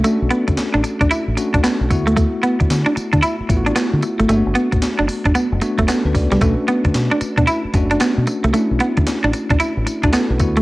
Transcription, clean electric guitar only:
X:1
M:4/4
L:1/16
Q:"Swing 16ths" 1/4=113
K:Bm
V:1 name="Clean electric guitar"
A, z B, z2 D z D E z2 D B, z2 A, | A, z B, z2 D z D E z2 D B, z2 A, | A, z B, z2 D z D B, z2 A, B, z2 G, | A, z B, z2 D z D E z2 D B, z2 A, |
A, z B, z2 D z D E z2 D B, z2 A, |]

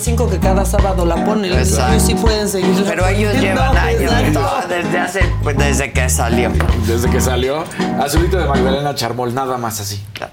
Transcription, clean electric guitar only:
X:1
M:4/4
L:1/16
Q:"Swing 16ths" 1/4=81
K:Abmix
V:1 name="Clean electric guitar"
z2 [G,B,EG] z3 [G,B,EG] z3 [G,B,EG] [G,B,EG] z2 [G,B,EG] z | z2 [A,CEA] z3 [A,CEA] z3 [A,CEA] z3 [A,CEA] z | z2 [G,B,EG] z3 [G,B,EG] z3 [G,B,EG] z3 [G,B,EG] z |]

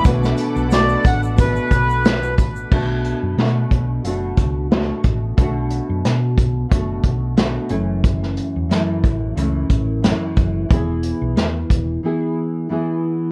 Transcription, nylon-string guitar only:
X:1
M:4/4
L:1/8
Q:"Swing 16ths" 1/4=90
K:Bdor
V:1 name="Nylon-string guitar"
[B,,A,DF]2 [B,,A,DF]2 [B,,A,DF]4 | [B,,A,DF]2 [B,,A,DF]2 [B,,A,DF]2 [B,,A,DF]2 | [B,,A,DF]4 [B,,A,DF]2 [B,,A,DF] [F,,E,A,C]- | [F,,E,A,C]2 [F,,E,A,C]2 [F,,E,A,C]2 [F,,E,A,C]2 |
[E,B,EG]4 [E,B,EG]2 [E,B,EG]2 |]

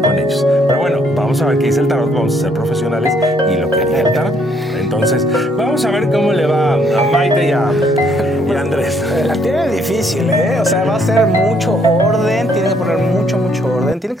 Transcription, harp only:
X:1
M:3/4
L:1/16
Q:1/4=90
K:F#
V:1 name="Harp"
C,2 c2 C,2 E2 G2 E2 | D,2 A2 F2 A2 F2 A2 | B,,2 F2 D2 F2 D2 F2 | C,2 A2 C,2 G2 E2 G2 |
F,,2 A,2 C2 A,2 F,2 A,2 | =A,, =E, =A, C A, E, A,, E, A, C A, E, | B,, F, B, =D B, F, B,, F, B, D B, F, |]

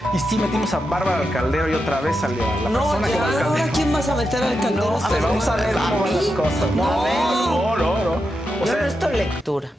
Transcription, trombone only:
X:1
M:4/4
L:1/16
Q:1/4=178
K:Bphr
V:1 name="Trombone"
z16 | z16 | z4 B,2 G2 G3 z4 z | z16 |
z2 F2 A2 G2 F2 F2 D4 | [K:Em] E,2 G,2 B,2 B,2 A,8 | G,2 E,2 G,2 G,2 E,4 z4 |]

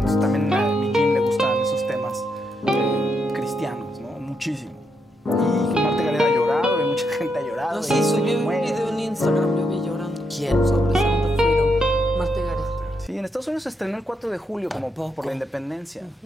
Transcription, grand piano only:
X:1
M:6/8
L:1/8
Q:3/8=46
K:Ab
V:1 name="Grand piano"
[A,CEBg]6 | [A,CDF_c=c]6 | [A,B,_C=DF=A]6 | [G,A,B,DEB]3 [A,DEFB]3 |
[F,B,DFB]6 |]
V:2 name="Grand piano" clef=bass
A,,3 z3 | D,3 z3 | B,,3 z3 | E,3 E,3 |
G,,3 z3 |]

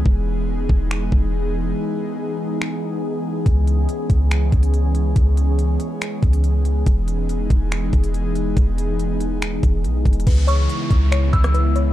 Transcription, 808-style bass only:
X:1
M:4/4
L:1/8
Q:1/4=141
K:E
V:1 name="808-style bass" clef=bass
E,,,3 E,,,2 E,,,3 | z8 | C,,2 z C,,2 C,,3 | C,,3 z2 C,,3 |
E,,,3 E,,,2 E,,,3 | E,,,4- E,,, E,,, B,,, E,,, | C,,2 z C,,2 C,,3 |]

